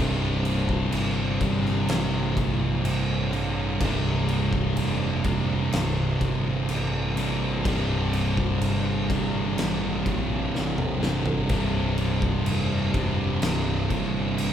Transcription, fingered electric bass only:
0.00 0.89 C1 loud
0.93 1.85 G1 loud
1.89 2.33 A1 loud
2.37 2.81 A#1 medium
2.85 3.77 A1 loud
3.81 4.73 C1 medium
4.76 5.69 F1 loud
5.73 6.17 C1 loud
6.21 6.65 G1 medium
6.69 7.61 A1 medium
7.66 8.58 C1 loud
8.61 9.54 G1 loud
9.57 10.02 A1 loud
10.06 10.50 A#1 medium
10.53 11.46 A1 medium
11.50 12.43 C1 loud
12.46 13.38 F1 medium
13.42 13.87 C1 medium
13.90 14.35 G1 medium
14.38 14.53 A1 medium

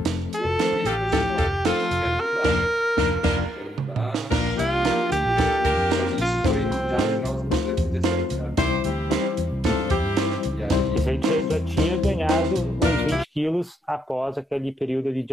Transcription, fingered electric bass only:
0.05 0.26 F1 medium
0.44 0.55 F1 medium
0.72 muted fingered electric bass stroke soft
0.85 1.26 A1 medium
1.39 1.70 F1 medium
1.91 2.02 F1 medium
2.05 2.16 E1 medium
2.45 2.63 F1 loud
2.98 3.16 F1 loud
3.25 3.43 F1 loud
4.32 4.52 A#1 loud
4.59 4.90 C2 medium
5.12 5.22 D2 medium
5.25 5.46 A#1 medium
5.65 5.76 D2 medium
5.77 6.08 F2 medium
6.18 6.39 A#1 medium
6.45 6.71 A1 medium
6.71 6.99 C2 medium
6.98 7.18 A2 medium
7.24 7.55 C2 medium
7.78 7.88 E2 medium
7.91 8.22 F2 medium
8.31 8.52 C#2 loud
8.58 8.78 C2 loud
8.85 9.15 D2 loud
9.38 9.48 E2 medium
9.51 9.72 C2 medium
9.91 10.05 E2 medium
10.05 10.36 G2 medium
10.45 10.65 C#2 medium
10.71 10.91 C2 loud
10.98 11.18 D2 medium
11.38 muted fingered electric bass stroke soft
11.52 11.82 E2 medium
12.03 12.14 C2 medium
12.17 12.48 E2 medium
12.57 12.77 B1 medium
12.83 13.04 A#1 loud
13.10 13.25 C2 medium

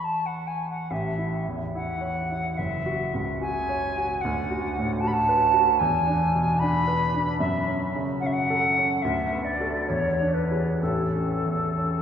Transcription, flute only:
0.04 0.27 A5 medium
0.26 0.48 F#5 soft
0.47 0.69 G#5 soft
0.70 0.92 F#5 soft
0.91 1.47 E5 medium
1.75 2.59 F#5 medium
2.57 3.40 E5 medium
3.40 4.22 G#5 medium
4.21 5.02 F#5 medium
5.00 5.08 A5 medium
5.07 5.14 B5 medium
5.12 5.80 A5 medium
5.78 6.60 G#5 medium
6.59 7.38 B5 medium
7.38 7.91 E5 medium
8.20 8.28 F#5 medium
8.26 8.34 E5 medium
8.33 9.03 F#5 medium
9.02 9.46 E5 medium
9.44 9.89 D5 medium
9.87 10.35 C#5 medium
10.34 10.80 B4 soft
10.81 12.01 A4 soft

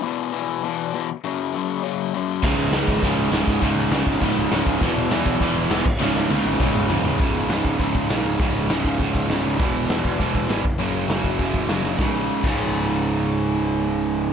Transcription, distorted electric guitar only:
2.44 2.74 C#2 medium
2.44 2.73 G#2 medium
2.44 2.73 C#3 loud
2.73 3.02 C#2 medium
2.73 3.03 G#2 medium
2.73 3.03 C#3 loud
3.03 3.33 C#2 loud
3.03 3.33 G#2 loud
3.03 3.32 C#3 loud
3.33 3.61 C#2 medium
3.33 3.62 G#2 medium
3.33 3.62 C#3 loud
3.63 3.92 C#2 loud
3.63 3.93 G#2 loud
3.63 3.92 C#3 loud
3.93 4.20 C#2 medium
3.93 4.21 G#2 loud
3.93 4.21 C#3 loud
4.21 4.50 C#2 loud
4.21 4.50 G#2 loud
4.21 4.50 C#3 loud
4.51 4.80 C#2 medium
4.51 4.80 G#2 loud
4.51 4.80 C#3 medium
4.82 5.11 E2 medium
4.82 5.11 B2 loud
4.82 5.11 E3 loud
5.12 5.40 E2 loud
5.12 5.40 B2 loud
5.12 5.40 E3 loud
5.41 5.72 E2 loud
5.41 5.71 B2 loud
5.41 5.71 E3 loud
5.72 5.86 E2 medium
5.72 5.86 B2 medium
5.72 5.86 E3 loud
6.01 6.31 C#2 loud
6.01 6.30 G#2 loud
6.01 6.30 C#3 loud
6.31 6.59 C#2 medium
6.31 6.60 G#2 loud
6.31 6.60 C#3 loud
6.61 6.90 C#2 loud
6.61 6.90 G#2 loud
6.61 6.89 C#3 loud
6.90 7.19 C#2 medium
6.90 7.20 G#2 medium
6.90 7.19 C#3 medium
7.20 7.51 C#2 medium
7.20 7.50 G#2 medium
7.20 7.51 C#3 loud
7.51 7.79 C#2 medium
7.51 7.80 G#2 loud
7.51 7.80 C#3 loud
7.80 8.10 C#2 medium
7.80 8.09 G#2 medium
7.80 8.09 C#3 medium
8.10 8.39 C#2 medium
8.10 8.40 G#2 medium
8.10 8.40 C#3 medium
8.40 8.69 C#2 medium
8.40 8.68 G#2 loud
8.40 8.68 C#3 loud
8.69 9.00 C#2 medium
8.69 9.01 G#2 loud
8.69 9.01 C#3 loud
9.01 9.30 C#2 medium
9.01 9.30 G#2 loud
9.01 9.29 C#3 medium
9.30 9.58 C#2 medium
9.30 9.59 G#2 medium
9.30 9.59 C#3 medium
9.59 9.90 E2 medium
9.59 9.89 B2 loud
9.59 9.88 E3 loud
9.90 10.19 E2 medium
9.90 10.19 B2 loud
9.90 10.20 E3 loud
10.20 10.50 E2 medium
10.20 10.49 B2 medium
10.20 10.49 E3 medium
10.50 10.64 E2 medium
10.50 10.64 B2 medium
10.50 10.64 E3 medium
10.79 11.10 F#2 medium
10.79 11.09 C#3 medium
10.79 11.09 F#3 loud
11.10 11.39 F#2 loud
11.10 11.40 C#3 loud
11.10 11.40 F#3 loud
11.40 11.69 F#2 medium
11.40 11.69 C#3 loud
11.40 11.68 F#3 medium
11.69 11.97 F#2 medium
11.69 11.99 C#3 medium
11.69 11.98 F#3 medium
11.98 12.43 C#2 medium
11.98 12.45 G#2 medium
11.98 12.47 C#3 loud
12.43 14.32 C#2 medium
12.43 14.32 G#2 loud
12.47 14.32 C#3 loud

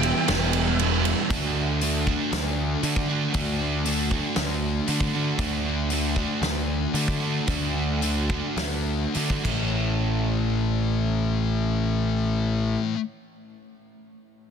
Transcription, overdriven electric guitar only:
0.00 0.27 E3 medium
0.00 0.28 G3 medium
0.00 0.29 B3 medium
0.00 0.30 E4 medium
0.28 0.78 E3 loud
0.28 0.79 G3 loud
0.28 0.80 B3 loud
0.28 0.81 E4 loud
0.79 1.29 E3 medium
0.79 1.29 G3 medium
0.79 1.30 B3 medium
0.79 1.30 E4 medium
1.31 1.81 D3 medium
1.31 1.83 A3 medium
1.31 1.84 D4 medium
1.31 1.84 F#4 loud
1.82 2.82 D3 medium
1.82 2.09 A3 medium
1.82 2.08 D4 medium
1.82 2.06 F#4 medium
2.07 2.84 A3 medium
2.07 2.84 D4 medium
2.07 2.85 F#4 medium
2.83 3.33 D3 medium
2.83 3.11 A3 medium
2.83 3.10 D4 loud
2.83 3.08 F#4 medium
3.08 3.34 A3 medium
3.08 3.35 D4 medium
3.08 3.36 F#4 medium
3.33 3.84 D3 medium
3.33 3.86 A3 loud
3.33 3.87 D4 loud
3.33 3.87 F#4 loud
3.85 4.87 D3 medium
3.85 4.13 A3 medium
3.85 4.12 D4 medium
3.85 4.10 F#4 medium
4.11 4.88 A3 medium
4.11 4.89 D4 medium
4.11 4.90 F#4 medium
4.87 5.38 D3 loud
4.87 5.16 A3 loud
4.87 5.15 D4 loud
4.87 5.13 F#4 medium
5.14 5.40 A3 medium
5.14 5.40 D4 medium
5.14 5.42 F#4 medium
5.39 5.90 D3 medium
5.39 5.91 A3 loud
5.39 5.92 D4 loud
5.39 5.93 F#4 loud
5.91 6.93 D3 medium
5.91 6.18 A3 medium
5.91 6.17 D4 medium
5.91 6.15 F#4 medium
6.16 6.95 A3 medium
6.16 6.95 D4 medium
6.16 6.95 F#4 medium
6.94 7.46 D3 medium
6.94 7.23 A3 medium
6.94 7.21 D4 medium
6.94 7.19 F#4 medium
7.20 7.47 A3 medium
7.20 7.48 D4 medium
7.20 7.49 F#4 medium
7.47 8.00 D3 medium
7.47 8.02 A3 medium
7.47 8.02 D4 medium
7.47 8.03 F#4 loud
8.01 8.58 D3 medium
8.01 8.31 A3 medium
8.01 8.30 D4 medium
8.01 8.28 F#4 medium
8.29 9.14 A3 medium
8.29 9.16 D4 medium
8.29 9.16 F#4 medium
9.14 9.44 D3 medium
9.14 9.44 A3 medium
9.14 9.46 D4 medium
9.14 9.46 F#4 loud
9.44 12.94 A2 medium
9.44 12.94 E3 medium
9.44 12.95 A3 medium
9.44 12.96 C#4 medium
9.44 12.97 E4 medium
9.48 12.98 A4 medium

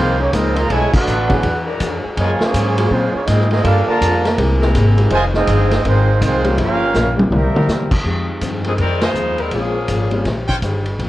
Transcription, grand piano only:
1.29 1.42 F#3 medium
1.29 1.42 B3 medium
1.29 1.42 D4 medium
1.29 1.42 E4 medium
1.29 1.43 G#4 medium
2.77 2.89 F#3 medium
2.77 2.90 A#3 medium
2.77 2.90 C#4 medium
2.77 2.90 F4 medium
2.77 2.90 G#4 medium
4.36 4.92 G#3 medium
4.36 4.93 A#3 medium
4.36 4.93 C4 medium
4.36 4.93 E4 medium
4.36 4.93 G4 medium
4.96 5.09 G#3 medium
4.96 5.09 C4 medium
4.96 5.09 D#4 medium
4.96 5.10 F4 medium
4.96 5.10 G4 medium
6.44 6.56 G3 medium
6.44 6.56 A#3 medium
6.44 6.57 C#4 medium
6.44 6.57 F4 medium
6.44 6.57 G4 medium
7.17 7.65 G3 medium
7.17 7.65 A#3 medium
7.17 7.65 C4 medium
7.17 7.65 E4 medium
7.17 7.65 G4 medium
8.03 8.59 F3 medium
8.03 8.59 G#3 medium
8.03 8.59 C4 soft
8.03 8.60 D#4 medium
8.03 8.60 G4 medium
8.65 8.77 F3 medium
8.65 8.77 G#3 medium
8.65 8.77 C4 medium
8.65 8.77 D#4 medium
8.65 8.77 A#4 medium
9.52 9.72 G#3 medium
9.52 9.73 A#3 medium
9.52 9.73 C4 medium
9.52 9.73 C#4 medium
9.52 9.73 F4 medium
10.11 10.23 G3 medium
10.11 10.24 A#3 medium
10.11 10.24 C4 medium
10.11 10.24 C#4 medium
10.11 10.24 F4 medium

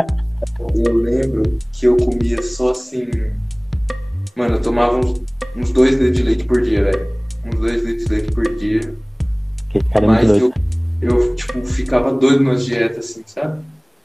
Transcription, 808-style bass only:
0.09 0.66 A1 loud
0.69 1.25 A1 loud
1.23 1.44 C2 medium
1.45 1.96 D1 medium
1.99 2.72 D1 loud
3.13 3.70 G1 loud
3.73 4.13 G1 loud
4.11 4.26 G2 medium
4.49 5.00 E1 loud
5.03 5.60 E1 medium
5.63 6.02 E1 medium
6.01 6.16 E2 loud
6.17 6.74 A1 loud
6.77 7.49 A1 medium
7.52 7.92 D1 loud
7.91 8.06 C1 medium
8.06 8.68 D1 loud
8.67 9.18 C1 medium
9.21 9.78 G1 loud
9.81 10.32 A#1 loud
10.56 11.08 E2 medium
11.10 11.68 E1 loud
11.70 12.04 E1 loud

